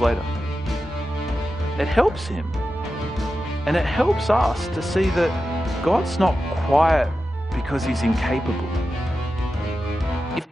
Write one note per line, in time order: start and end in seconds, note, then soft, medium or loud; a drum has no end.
0.00 0.64 D3 medium
0.00 0.14 D4 medium
0.04 0.63 D2 medium
0.04 0.65 D4 medium
0.04 kick loud
0.04 floor tom medium
0.35 floor tom medium
0.65 1.24 D2 medium
0.65 1.27 D3 medium
0.65 1.28 D4 medium
0.65 0.83 A4 medium
0.65 kick loud
0.65 snare medium
0.65 floor tom medium
0.84 1.15 G#4 medium
0.99 1.40 D3 medium
0.99 1.40 A3 soft
0.99 1.40 D4 medium
1.14 1.30 A4 medium
1.28 1.72 D2 medium
1.28 1.75 D3 medium
1.28 1.75 D4 loud
1.28 1.61 B4 medium
1.28 kick loud
1.28 floor tom medium
1.59 2.08 A4 medium
1.59 floor tom medium
1.75 1.90 D2 medium
1.75 1.90 D3 medium
1.75 1.90 D4 medium
1.92 kick loud
2.08 2.40 C5 medium
2.08 floor tom medium
2.42 2.56 B4 medium
2.53 3.43 D3 medium
2.53 3.43 A3 soft
2.53 3.43 D4 medium
2.53 2.87 A4 medium
2.53 kick loud
2.53 floor tom medium
2.84 3.43 D2 medium
2.84 3.43 D3 medium
2.84 3.45 D4 medium
2.84 3.50 C5 medium
2.84 floor tom medium
3.02 mid tom medium
3.17 kick loud
3.17 snare medium
3.17 floor tom medium
3.45 3.90 D2 medium
3.45 3.92 D3 medium
3.45 3.92 D4 medium
3.50 4.07 D5 medium
3.79 kick loud
3.79 floor tom medium
3.92 4.52 A2 medium
3.92 4.54 A3 medium
3.92 4.55 A4 medium
4.11 4.42 A4 medium
4.11 floor tom medium
4.41 4.57 B4 medium
4.41 kick loud
4.41 snare medium
4.55 5.00 F2 medium
4.55 5.01 F3 medium
4.55 5.02 F4 medium
4.55 4.72 C5 medium
4.72 4.86 B4 medium
4.72 mid tom medium
4.88 5.04 C5 medium
4.88 floor tom medium
5.00 5.61 E1 medium
5.00 5.63 E2 medium
5.00 5.63 E3 medium
5.00 5.92 G#3 soft
5.00 5.92 E4 soft
5.00 kick loud
5.00 floor tom medium
5.00 crash medium
5.05 5.93 B3 medium
5.05 5.36 D5 loud
5.34 6.24 E5 medium
5.34 floor tom medium
5.64 6.23 F1 medium
5.64 6.26 F2 medium
5.64 6.26 F3 loud
5.64 kick loud
5.64 snare medium
5.64 floor tom medium
6.26 6.71 E1 medium
6.26 6.72 E2 medium
6.26 6.73 E3 loud
6.26 kick loud
6.26 floor tom medium
6.57 6.91 B4 medium
6.57 floor tom medium
6.73 6.88 F1 medium
6.73 6.88 F2 medium
6.73 6.88 F3 loud
6.90 7.11 C5 medium
6.90 kick loud
7.04 floor tom medium
7.11 7.32 B4 medium
7.33 7.53 A4 medium
7.50 8.40 E3 medium
7.50 8.40 G#3 soft
7.50 8.41 B3 medium
7.50 7.62 B4 medium
7.50 kick loud
7.50 floor tom medium
7.74 7.94 C5 medium
7.82 8.41 E1 medium
7.82 8.44 E2 medium
7.82 8.44 E3 medium
7.82 floor tom medium
7.91 8.14 G#4 medium
8.13 8.35 C5 medium
8.13 kick loud
8.13 snare medium
8.13 floor tom medium
8.33 8.55 B4 medium
8.44 8.89 F1 medium
8.44 8.90 F2 medium
8.44 8.91 F3 medium
8.56 8.77 C5 medium
8.75 8.97 D5 medium
8.75 kick loud
8.75 floor tom medium
8.90 9.50 B1 medium
8.90 9.52 B2 medium
8.90 9.52 B3 medium
8.97 9.16 E5 medium
9.07 floor tom medium
9.16 9.26 C5 medium
9.35 9.58 B4 medium
9.35 kick loud
9.52 9.97 G#1 medium
9.52 9.99 G#2 medium
9.52 9.99 G#3 loud
9.52 floor tom medium
9.57 9.80 C5 medium
9.81 10.02 D5 loud
9.99 10.38 E1 loud
9.99 10.38 E2 loud
9.99 10.38 E3 loud
9.99 10.38 G#3 medium
9.99 10.38 B3 medium
9.99 10.38 E4 medium
9.99 10.11 E5 medium
9.99 kick loud
9.99 floor tom medium
10.22 10.38 D5 medium
10.31 floor tom medium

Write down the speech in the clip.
later? It helps him, and it helps us to see that God's not quiet because he's incapable. If